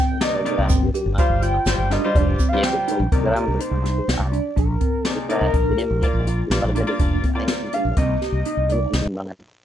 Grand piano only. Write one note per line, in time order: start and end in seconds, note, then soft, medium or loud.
0.21 0.39 C3 medium
0.21 0.39 A#3 medium
0.21 0.40 D#4 medium
0.21 0.40 D5 medium
0.45 0.70 C3 medium
0.45 0.70 A#3 medium
0.45 0.70 D#4 medium
0.45 0.70 D5 medium
1.19 1.54 G3 medium
1.19 1.55 F4 medium
1.19 1.55 C5 medium
1.67 1.85 G3 medium
1.67 1.85 F4 medium
1.67 1.85 C5 medium
1.91 2.00 G3 medium
1.91 2.00 F4 medium
1.91 2.00 A#4 medium
2.04 2.39 G3 medium
2.04 2.40 F4 medium
2.04 2.40 C5 medium
2.53 2.97 G3 medium
2.53 2.97 F4 medium
2.53 2.97 C5 medium
3.12 3.83 C3 medium
3.12 3.83 A#3 medium
3.12 3.84 D#4 soft
3.12 3.84 D5 medium
5.05 5.24 C3 medium
5.05 5.24 A#3 medium
5.05 5.24 D#4 medium
5.05 5.24 D5 medium
5.29 5.54 C3 medium
5.29 5.54 A#3 medium
5.29 5.54 D#4 medium
5.29 5.54 D5 medium
6.03 6.39 A#3 medium
6.03 6.39 F4 medium
6.03 6.39 D5 medium
6.51 6.69 A#3 medium
6.51 6.69 F4 medium
6.51 6.69 D5 medium
6.75 6.84 A#3 medium
6.75 6.85 F4 medium
6.75 6.85 D5 medium
6.87 7.23 A#3 medium
6.87 7.23 F4 medium
6.87 7.23 D5 loud
7.35 7.80 A#3 medium
7.35 7.80 F4 medium
7.35 7.80 D5 medium
7.97 8.68 C3 medium
7.97 8.68 A#3 medium
7.97 8.68 D#4 medium
7.97 8.68 D#5 medium